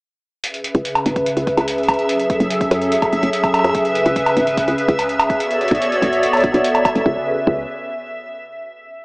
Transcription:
0.43 C#3 C#4 G#4 B4 E5, closed hi-hat
0.54 closed hi-hat
0.64 closed hi-hat
0.75 C#2, kick, closed hi-hat
0.85 closed hi-hat
0.95 closed hi-hat, high woodblock
1.06 G#1, closed hi-hat
1.16 kick, closed hi-hat
1.26 closed hi-hat
1.37 C#2, closed hi-hat
1.47 kick, closed hi-hat
1.57 C#2, closed hi-hat, high woodblock
1.68 closed hi-hat
1.78 closed hi-hat
1.83 closed hi-hat
1.89 kick, closed hi-hat, high woodblock
1.94 closed hi-hat
1.99 closed hi-hat
2.09 F#3 A4, closed hi-hat
2.19 closed hi-hat
2.30 kick, closed hi-hat
2.40 F#1, closed hi-hat
2.50 closed hi-hat
2.61 kick, closed hi-hat
2.71 F#2, closed hi-hat
2.82 closed hi-hat
2.92 closed hi-hat
3.02 kick, closed hi-hat, high woodblock
3.13 F#1, closed hi-hat
3.23 F#1, closed hi-hat
3.33 closed hi-hat
3.44 kick, closed hi-hat, high woodblock
3.54 closed hi-hat, high woodblock
3.59 high woodblock
3.64 F#2, closed hi-hat, high woodblock
3.70 high woodblock
3.75 C#3 B4, kick, closed hi-hat
3.85 closed hi-hat
3.95 closed hi-hat
4.06 C#2, closed hi-hat
4.16 kick, closed hi-hat
4.26 closed hi-hat, high woodblock
4.37 G#1, closed hi-hat
4.47 closed hi-hat
4.57 kick, closed hi-hat
4.68 C#2, closed hi-hat
4.78 closed hi-hat
4.88 C#2, kick, closed hi-hat
4.99 closed hi-hat, high woodblock
5.09 closed hi-hat
5.20 closed hi-hat, high woodblock
5.30 kick, closed hi-hat
5.40 B3 F#4 A4 C#5 D5, closed hi-hat
5.51 closed hi-hat
5.61 closed hi-hat
5.68 B1, kick, closed hi-hat
5.71 closed hi-hat
5.75 closed hi-hat
5.82 closed hi-hat
5.92 closed hi-hat
6.02 F#1, kick, closed hi-hat
6.13 closed hi-hat
6.23 closed hi-hat
6.33 closed hi-hat, high woodblock
6.37 closed hi-hat
6.40 B1, kick, closed hi-hat
6.44 closed hi-hat
6.54 B1, closed hi-hat
6.64 closed hi-hat
6.75 closed hi-hat, high woodblock
6.85 kick, closed hi-hat, high woodblock
6.95 F#1, closed hi-hat
7.06 C#2 C#3 C#4 G#4 B4 E5, kick
7.47 C#2, kick

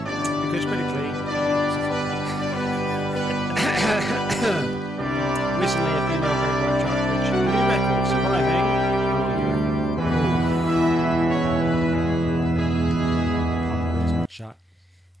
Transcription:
0.05 G1 B2 G3 B3 D4 G4 D5
0.65 B3 B4
1.12 B3 B4
1.27 D4 D5
1.90 B3 B4
2.39 D4 D5
2.52 B3 B4
3.14 B3 B4
3.60 G3 G4
3.76 B3 B4
4.06 B3 B4
4.39 B3 B4
4.99 C2 C3 G3 C4 D4 G4 D5
5.61 C3 G3 G4 G5
6.07 E4 E5
6.21 C3 G3 D4 D5
6.83 C3 G3 D4 D5
7.32 F#4 F#5
7.46 C3 G3 G4 G5
8.08 C3 G3 G4 G5
8.40 G4 G5
9.35 D2
9.96 E2 B2 E3 B3 E4 B4
10.06 E2
10.13 E2
10.21 E2
10.29 E2
10.37 E2
10.44 E2
10.52 E2
10.60 E2 B2 E3 E4
10.65 E2 E5
10.75 E2
10.83 E2
10.90 E2
10.98 E2
11.06 E2
11.13 E2
11.20 E2
11.27 E2 C#4 C#5
11.36 E2
11.44 E2
11.51 E2
11.59 E2 B3 B4
11.66 E2
11.74 E2
11.81 E2
11.88 E2 B2 E3 G#3
11.94 E2 G#4
12.03 E2
12.11 E2
12.18 E2
12.26 E2
12.34 E2
12.39 E2 B3 B4
12.50 E2
12.56 E2 B2 E3 G#3 G#4
12.64 E2
12.72 E2
12.79 E2
12.87 E2
12.95 E2
13.02 E2
13.11 E2
13.19 E2
13.26 E2
13.34 E2
13.41 E2
13.50 E2
13.58 E2
13.66 E2
13.74 E2
13.82 E2
13.90 E2
13.98 E2
14.06 E2
14.13 E2
14.22 E2

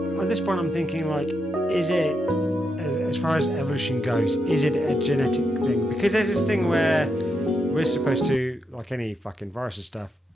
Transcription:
Already playing: F#3 C#4 D#4 E4 A#4 C#5
1.54 F#4 D#5
1.91 E4 C#5
2.28 G#2 F#3 B3 D#4 B4
3.39 B3 G#4
4.13 C#4 A#4
4.50 B3 G#4
4.87 A#3 F#4
5.25 A#3 F#4
5.62 B3 G#4
6.36 G#2 F#3 B3 E4 C#5
6.73 C#4 A#4
7.46 A#3 F#4
7.84 D#4 B4
8.05 C#4 A#4
8.21 E3 G#3 B3 C#4 G#4

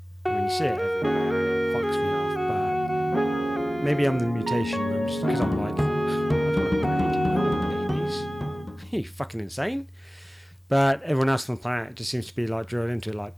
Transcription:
0.26 F#4
0.78 A#4
1.02 D#3 A#3 C#4 F#4 G#4
1.07 F#4
1.31 A#4
1.83 G#4
2.36 F#4
2.89 F#4
3.12 C#3 F3 A#3 C#4 G#4
3.17 G#4
3.57 F4
4.46 A#5
4.73 C#5
5.23 D#3 A#3 C#4 F#4
5.28 F#4
5.42 high conga
5.52 high conga
5.78 G#4, low conga
6.30 A#4, low conga
6.57 high conga
6.72 high conga
6.82 D#3 A#3 C#4 F#4, low conga
6.99 high conga
7.10 high conga
7.25 high conga
7.33 C3 F#3 A#3 C4 G#4
7.38 G4
7.45 G#4
7.52 high conga
7.62 high conga
7.89 G#4, low conga
8.41 low conga
8.67 high conga
8.82 high conga
8.94 low conga
9.10 high conga
9.20 high conga
9.36 high conga

